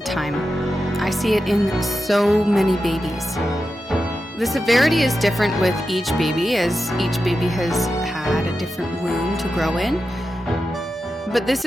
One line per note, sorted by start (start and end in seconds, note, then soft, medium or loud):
0.04 0.28 B1 medium
0.04 0.29 B2 medium
0.04 0.28 D#3 soft
0.04 0.28 F#3 soft
0.04 0.29 B3 soft
0.04 0.29 D#4 medium
0.04 0.29 F#4 medium
0.04 0.32 C#5 medium
0.31 1.63 F#1 loud
0.31 1.64 F#1 medium
0.31 1.64 F#2 medium
0.31 1.63 D#3 medium
0.31 1.63 F#3 medium
0.31 1.63 B3 medium
0.31 1.64 B3 medium
0.31 1.63 D#4 medium
0.31 1.63 F#4 medium
0.31 1.42 B4 medium
0.36 1.65 F#4 medium
1.42 2.25 D#5 medium
1.69 1.93 B1 medium
1.69 1.94 B1 medium
1.69 1.94 B2 medium
1.69 1.94 D#3 medium
1.69 1.94 F#3 medium
1.69 1.94 B3 medium
1.69 1.94 D#4 medium
1.69 1.94 F#4 medium
2.23 2.49 E2 soft
2.23 2.49 E2 medium
2.23 2.49 E3 soft
2.23 2.48 G#3 soft
2.23 2.48 B3 soft
2.23 2.48 B3 medium
2.23 2.49 E4 soft
2.23 2.49 G#4 medium
2.23 2.49 G#4 soft
2.23 3.03 E5 medium
2.51 3.31 B1 loud
2.51 3.31 B1 medium
2.51 3.31 B2 medium
2.51 3.30 E3 medium
2.51 3.31 G#3 medium
2.51 3.31 B3 medium
2.51 3.32 B3 medium
2.51 3.31 E4 medium
2.51 3.31 G#4 medium
2.55 3.32 G#4 medium
3.04 3.33 G#5 medium
3.33 3.59 E2 loud
3.33 3.59 E2 medium
3.33 3.59 E3 medium
3.33 3.59 A3 medium
3.33 3.58 C#4 medium
3.33 3.59 C#4 medium
3.33 3.59 E4 medium
3.33 3.59 A4 medium
3.33 3.62 F#5 medium
3.61 4.39 E5 loud
3.89 4.13 E2 loud
3.89 4.13 E2 medium
3.89 4.13 E3 medium
3.89 4.13 A3 medium
3.89 4.13 C#4 medium
3.89 4.13 E4 medium
3.89 4.13 A4 medium
4.42 4.67 D#2 soft
4.42 4.67 D#2 medium
4.42 4.67 D#3 soft
4.42 4.67 A#3 soft
4.42 4.67 C#4 soft
4.42 4.67 C#4 medium
4.42 4.67 D#4 soft
4.42 4.67 G4 soft
4.42 4.67 G4 medium
4.42 5.21 G5 loud
4.69 5.49 A#1 medium
4.69 5.49 A#1 loud
4.69 5.49 A#2 medium
4.69 5.48 D#3 medium
4.69 5.49 A#3 medium
4.69 5.49 C#4 medium
4.69 5.50 C#4 medium
4.69 5.49 D#4 medium
4.69 5.49 G4 medium
4.73 5.50 G4 medium
5.24 5.52 A#5 loud
5.52 5.76 G#1 medium
5.52 5.76 G#2 medium
5.52 5.76 D#3 medium
5.52 5.76 G#3 medium
5.52 5.76 B3 medium
5.52 5.76 D#4 medium
5.52 5.76 G#4 medium
5.52 5.80 G#5 loud
5.80 6.62 D#5 loud
6.06 6.30 D#1 medium
6.06 6.30 D#2 medium
6.06 6.31 D#2 loud
6.06 6.30 D#3 medium
6.06 6.30 G#3 medium
6.06 6.30 B3 medium
6.06 6.30 D#4 medium
6.06 6.30 G#4 medium
6.06 6.31 G#4 medium
6.61 6.85 A#1 medium
6.61 6.85 A#2 medium
6.61 6.85 E3 soft
6.61 6.85 A#3 medium
6.61 6.85 A#3 soft
6.61 6.85 C#4 soft
6.61 6.85 E4 medium
6.61 6.85 F#4 medium
6.61 7.43 E5 loud
6.87 7.67 A#1 loud
6.87 7.67 A#1 medium
6.87 7.67 A#2 medium
6.87 7.66 E3 medium
6.87 7.66 A#3 medium
6.87 7.67 A#3 medium
6.87 7.67 C#4 medium
6.87 7.66 E4 medium
6.87 7.67 F#4 medium
6.87 7.68 F#4 medium
7.42 7.70 G#5 medium
7.69 7.94 B1 medium
7.69 7.94 B2 medium
7.69 7.94 D#3 medium
7.69 7.94 A3 medium
7.69 7.94 B3 medium
7.69 7.94 D#4 medium
7.69 7.94 F#4 medium
7.69 7.94 A4 medium
7.69 8.25 F#5 loud
8.25 8.49 F#1 loud
8.25 8.49 F#1 medium
8.25 8.48 F#2 medium
8.25 8.48 D#3 medium
8.25 8.49 A3 medium
8.25 8.48 B3 medium
8.25 8.49 B3 medium
8.25 8.48 D#4 medium
8.25 8.49 F#4 medium
8.25 8.49 A4 medium
8.25 8.80 D#5 medium
8.80 9.03 E2 medium
8.80 9.04 E2 soft
8.80 9.04 E3 soft
8.80 9.04 G#3 soft
8.80 9.03 B3 medium
8.80 9.04 B3 soft
8.80 9.03 E4 soft
8.80 9.03 G#4 medium
8.80 9.04 G#4 soft
8.80 10.42 E5 medium
9.06 10.39 B1 medium
9.06 10.39 B1 loud
9.06 10.39 B2 medium
9.06 10.38 E3 medium
9.06 10.39 G#3 medium
9.06 10.39 B3 medium
9.06 10.40 B3 medium
9.06 10.39 E4 medium
9.06 10.39 G#4 medium
9.06 10.40 G#4 medium
10.45 10.70 E2 medium
10.45 10.70 E3 medium
10.45 10.70 G#3 medium
10.45 10.69 B3 medium
10.45 10.70 B3 medium
10.45 10.70 E4 medium
10.45 10.70 G#4 medium
10.74 11.26 D5 medium
11.02 11.26 E2 soft
11.02 11.27 E2 soft
11.02 11.26 E3 soft
11.02 11.26 G3 soft
11.02 11.26 B3 soft
11.02 11.26 E4 soft
11.02 11.26 G4 soft
11.02 11.27 G4 soft
11.28 11.62 B1 medium
11.28 11.62 B2 medium
11.28 11.62 E3 medium
11.28 11.62 G3 medium
11.28 11.62 B3 medium
11.28 11.62 B3 soft
11.28 11.62 E4 medium
11.28 11.62 G4 medium
11.28 11.36 E5 medium
11.32 11.62 G4 medium
11.46 11.52 F#5 medium
11.58 11.62 G5 medium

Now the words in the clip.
time. I see it in so many babies. The severity is different with each baby, as each baby has had a different womb to grow in. But this